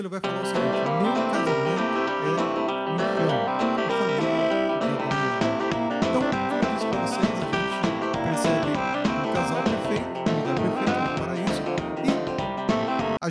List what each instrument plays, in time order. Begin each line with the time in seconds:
0.24 clean electric guitar C3 G3, steel-string acoustic guitar C3
0.43 clean electric guitar C3 G3
0.54 clean electric guitar C3 A3, steel-string acoustic guitar E3 A#3 C4 E4, tenor saxophone G3
0.73 clean electric guitar C3 A3, steel-string acoustic guitar C4 E4
0.85 steel-string acoustic guitar G2, clean electric guitar C3 G3, tenor saxophone A#3
1.04 clean electric guitar C3 G3, tenor saxophone C4
1.15 clean electric guitar C3 A3, steel-string acoustic guitar E3 A#3 C4 E4
1.34 clean electric guitar C3 A3, steel-string acoustic guitar C4 E4, tenor saxophone G4
1.46 clean electric guitar C3 G3, steel-string acoustic guitar C3, tenor saxophone A#4
1.65 clean electric guitar C3 G3
1.76 clean electric guitar C3 A3, steel-string acoustic guitar E3 A#3 C4 E4, tenor saxophone G4
1.95 clean electric guitar C3 A3, steel-string acoustic guitar C4 E4
2.07 steel-string acoustic guitar G2, clean electric guitar C3 G3
2.25 clean electric guitar C3 G3
2.37 clean electric guitar C3 A3, steel-string acoustic guitar E3 A#3 C4 E4
2.56 clean electric guitar C3 A3, steel-string acoustic guitar C4 E4
2.68 clean electric guitar C3 G3, steel-string acoustic guitar C3
2.86 clean electric guitar C3 G3
2.98 clean electric guitar C3 A3, steel-string acoustic guitar E3 A#3 C4 E4, tenor saxophone G3
3.17 clean electric guitar C3 A3, steel-string acoustic guitar C4 E4
3.28 steel-string acoustic guitar G2, clean electric guitar C3 G3, tenor saxophone A#3
3.47 clean electric guitar C3 G3, tenor saxophone C4
3.59 clean electric guitar C3 A3, steel-string acoustic guitar E3 A#3 C4 E4
3.77 clean electric guitar C3 A3, steel-string acoustic guitar C4 E4, tenor saxophone G4
3.89 clean electric guitar C3 G3, steel-string acoustic guitar C3, tenor saxophone A#4
4.08 clean electric guitar C3 G3
4.20 clean electric guitar C3 A3, steel-string acoustic guitar E3 A#3 C4 E4, tenor saxophone E4
4.38 clean electric guitar C3 A3, steel-string acoustic guitar C4 E4
4.50 steel-string acoustic guitar G2, clean electric guitar C3 G3
4.69 clean electric guitar C3 G3
4.80 clean electric guitar C3 A3, steel-string acoustic guitar E3 A#3 C4 E4
4.99 clean electric guitar C3 A3, steel-string acoustic guitar C4 E4
5.11 upright bass C3, clean electric guitar C3 G3, steel-string acoustic guitar C3, tenor saxophone G4, kick, crash
5.30 clean electric guitar C3 G3, muted upright bass stroke, closed hi-hat
5.41 upright bass A2, clean electric guitar C3 A3, steel-string acoustic guitar E3 A#3 C4 E4, tenor saxophone E4, snare, closed hi-hat
5.60 clean electric guitar C3 A3, steel-string acoustic guitar C4 E4, tenor saxophone G4, muted upright bass stroke, closed hi-hat
5.71 steel-string acoustic guitar G2, upright bass A#2, clean electric guitar C3 A#3, tenor saxophone E4, kick, closed hi-hat
5.90 clean electric guitar C3 A#3, tenor saxophone D4, closed hi-hat
6.02 upright bass F2, clean electric guitar C3 A3, steel-string acoustic guitar E3 A#3 C4 E4, tenor saxophone E4, snare, closed hi-hat
6.20 clean electric guitar C3 A3, steel-string acoustic guitar C4 E4, tenor saxophone D4, kick, closed hi-hat
6.32 upright bass G2, clean electric guitar C3 G3, steel-string acoustic guitar C3, tenor saxophone C4, kick, closed hi-hat
6.50 clean electric guitar C3 G3, tenor saxophone D4, closed hi-hat
6.62 upright bass E2, clean electric guitar C3 A3, steel-string acoustic guitar E3 A#3 C4 E4, tenor saxophone C4, snare, closed hi-hat
6.80 clean electric guitar C3 A3, tenor saxophone A3, steel-string acoustic guitar C4 E4, closed hi-hat
6.92 upright bass A1, steel-string acoustic guitar G2, clean electric guitar C3 A#3, tenor saxophone C4, kick, closed hi-hat
7.11 clean electric guitar C3 A#3, tenor saxophone C4, muted upright bass stroke, closed hi-hat
7.21 upright bass A#1, clean electric guitar C3 A3, steel-string acoustic guitar E3 A#3 C4 E4, snare, closed hi-hat
7.41 clean electric guitar C3 A3, steel-string acoustic guitar C4 E4, muted upright bass stroke, kick, closed hi-hat
7.53 upright bass C2, clean electric guitar C3 G3, steel-string acoustic guitar C3, tenor saxophone G4, kick, closed hi-hat
7.71 clean electric guitar C3 G3, closed hi-hat
7.83 upright bass A#1, clean electric guitar C3 A3, steel-string acoustic guitar E3 A#3 C4 E4, tenor saxophone E4, snare, closed hi-hat
8.02 clean electric guitar C3 A3, steel-string acoustic guitar C4 E4, tenor saxophone G4, closed hi-hat
8.13 upright bass G1, steel-string acoustic guitar G2, clean electric guitar C3 A#3, tenor saxophone E4, kick, closed hi-hat
8.32 clean electric guitar C3 A#3, tenor saxophone D4, muted upright bass stroke, closed hi-hat
8.44 upright bass A#1, clean electric guitar C3 A3, steel-string acoustic guitar E3 A#3 C4 E4, tenor saxophone E4, snare, closed hi-hat
8.62 clean electric guitar C3 A3, steel-string acoustic guitar C4 E4, tenor saxophone D4, kick, closed hi-hat
8.74 upright bass C2, clean electric guitar C3 G3, steel-string acoustic guitar C3, tenor saxophone C4, kick, closed hi-hat
8.93 clean electric guitar C3 G3, tenor saxophone D4, closed hi-hat
9.04 upright bass D2, clean electric guitar C3 A3, steel-string acoustic guitar E3 A#3 C4 E4, tenor saxophone C4, snare, closed hi-hat
9.23 clean electric guitar C3 A3, tenor saxophone A3, steel-string acoustic guitar C4 E4, muted upright bass stroke, closed hi-hat
9.35 upright bass E2, steel-string acoustic guitar G2, clean electric guitar C3 A#3, tenor saxophone C4, kick, closed hi-hat
9.54 clean electric guitar C3 A#3, tenor saxophone C4, muted upright bass stroke, closed hi-hat
9.66 upright bass F#2, clean electric guitar C3 A3, steel-string acoustic guitar E3 A#3 C4 E4, snare, closed hi-hat
9.84 clean electric guitar C3 A3, steel-string acoustic guitar C4 E4, kick, closed hi-hat
9.96 clean electric guitar F2 C3, upright bass F2, steel-string acoustic guitar F2, kick, closed hi-hat
10.15 clean electric guitar F2 C3, muted upright bass stroke, closed hi-hat
10.26 clean electric guitar F2 D3, upright bass A#2, steel-string acoustic guitar D#3 A3 C4 F4, tenor saxophone A3, snare, closed hi-hat
10.45 clean electric guitar F2 D3, tenor saxophone C4, steel-string acoustic guitar C4 F4, closed hi-hat
10.57 clean electric guitar F2 D#3, upright bass A2, steel-string acoustic guitar C3, tenor saxophone A3, kick, closed hi-hat
10.75 clean electric guitar F2 D#3, tenor saxophone C4, closed hi-hat
10.86 clean electric guitar F2 D3, upright bass G2, steel-string acoustic guitar D#3 A3 C4 F4, tenor saxophone C4, snare, closed hi-hat
11.05 clean electric guitar F2 D3, steel-string acoustic guitar C4 F4, kick, closed hi-hat
11.17 upright bass F2, steel-string acoustic guitar F2, clean electric guitar F2 C3, kick, closed hi-hat
11.35 clean electric guitar F2 C3, closed hi-hat
11.47 upright bass C2, clean electric guitar F2 D3, steel-string acoustic guitar D#3 A3 C4 F4, snare, closed hi-hat
11.66 clean electric guitar F2 D3, steel-string acoustic guitar C4 F4, closed hi-hat
11.77 upright bass D#2, clean electric guitar F2 D#3, steel-string acoustic guitar C3, kick, closed hi-hat
11.96 clean electric guitar F2 D#3, closed hi-hat
12.08 upright bass D2, clean electric guitar F2 D3, steel-string acoustic guitar D#3 A3 C4 F4, snare, closed hi-hat
12.27 clean electric guitar F2 D3, steel-string acoustic guitar C4 F4, kick, closed hi-hat
12.38 upright bass C2, clean electric guitar C3 G3, steel-string acoustic guitar C3, kick, closed hi-hat
12.57 clean electric guitar C3 G3, muted upright bass stroke, closed hi-hat
12.69 upright bass A1, clean electric guitar C3 A3, steel-string acoustic guitar E3 A#3 C4 E4, tenor saxophone A3, snare, closed hi-hat
12.87 clean electric guitar C3 A3, tenor saxophone C4, steel-string acoustic guitar C4 E4, muted upright bass stroke, closed hi-hat
12.99 upright bass G1, steel-string acoustic guitar G2, clean electric guitar C3 A#3, tenor saxophone A3, kick, closed hi-hat